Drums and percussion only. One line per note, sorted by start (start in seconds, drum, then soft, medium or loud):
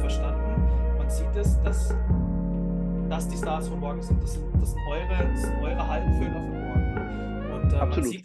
0.33 closed hi-hat medium
0.57 kick medium
0.78 closed hi-hat medium
1.46 kick medium
1.67 cross-stick loud
1.67 closed hi-hat medium
1.90 cross-stick medium
2.10 kick loud
2.10 closed hi-hat medium
2.54 closed hi-hat medium
2.98 closed hi-hat medium
3.41 cross-stick loud
3.41 closed hi-hat medium
3.86 closed hi-hat medium
4.10 kick medium
4.31 closed hi-hat medium
4.55 kick medium
5.20 cross-stick loud
5.20 closed hi-hat medium
5.44 cross-stick medium
5.64 open hi-hat medium
6.08 kick loud
6.08 closed hi-hat medium
6.52 closed hi-hat medium
6.75 kick medium
6.95 cross-stick loud
6.95 closed hi-hat medium
7.39 closed hi-hat medium
7.64 kick medium
7.84 closed hi-hat medium